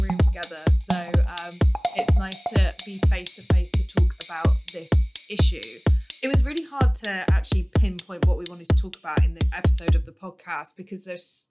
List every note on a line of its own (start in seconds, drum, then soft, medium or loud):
0.10 tambourine soft
0.10 low conga medium
0.10 high woodblock medium
0.20 kick loud
0.20 tambourine medium
0.33 tambourine soft
0.43 closed hi-hat medium
0.43 tambourine medium
0.57 tambourine soft
0.66 kick loud
0.66 tambourine soft
0.81 tambourine soft
0.90 closed hi-hat medium
0.90 tambourine medium
0.90 low conga medium
0.90 high woodblock medium
0.90 low woodblock medium
1.04 tambourine soft
1.14 kick loud
1.14 tambourine soft
1.28 tambourine soft
1.38 closed hi-hat medium
1.38 tambourine medium
1.51 tambourine soft
1.61 kick loud
1.61 tambourine medium
1.75 tambourine soft
1.75 high woodblock medium
1.85 closed hi-hat medium
1.85 tambourine medium
1.85 low woodblock medium
1.99 tambourine soft
1.99 low woodblock medium
2.08 kick loud
2.08 tambourine medium
2.22 tambourine soft
2.32 closed hi-hat medium
2.32 tambourine medium
2.46 tambourine soft
2.46 low woodblock medium
2.56 kick loud
2.56 tambourine soft
2.69 tambourine soft
2.79 closed hi-hat medium
2.79 tambourine medium
2.93 tambourine soft
3.03 kick loud
3.03 tambourine medium
3.17 tambourine soft
3.27 closed hi-hat medium
3.27 tambourine medium
3.41 tambourine soft
3.50 kick loud
3.50 tambourine medium
3.64 tambourine soft
3.74 kick medium
3.74 closed hi-hat medium
3.74 tambourine medium
3.89 tambourine soft
3.97 kick loud
3.97 tambourine medium
4.12 tambourine soft
4.21 closed hi-hat medium
4.21 tambourine medium
4.36 tambourine soft
4.44 kick loud
4.44 tambourine medium
4.59 tambourine soft
4.68 closed hi-hat medium
4.68 tambourine medium
4.82 tambourine soft
4.92 kick loud
4.92 tambourine soft
5.05 tambourine soft
5.15 closed hi-hat medium
5.15 tambourine medium
5.30 tambourine soft
5.39 kick loud
5.39 tambourine soft
5.54 tambourine soft
5.63 closed hi-hat medium
5.63 tambourine medium
5.77 tambourine soft
5.86 kick loud
5.86 tambourine soft
6.00 tambourine soft
6.10 closed hi-hat medium
6.10 tambourine medium
6.24 tambourine soft
6.34 kick loud
6.57 closed hi-hat medium
6.81 kick loud
7.04 closed hi-hat medium
7.28 kick loud
7.52 kick medium
7.52 closed hi-hat medium
7.75 kick loud
7.99 closed hi-hat medium
8.23 kick loud
8.46 closed hi-hat medium
8.70 kick loud
8.93 closed hi-hat medium
9.17 kick loud
9.41 kick medium
9.41 closed hi-hat medium
9.64 kick loud
9.78 closed hi-hat soft
9.88 kick loud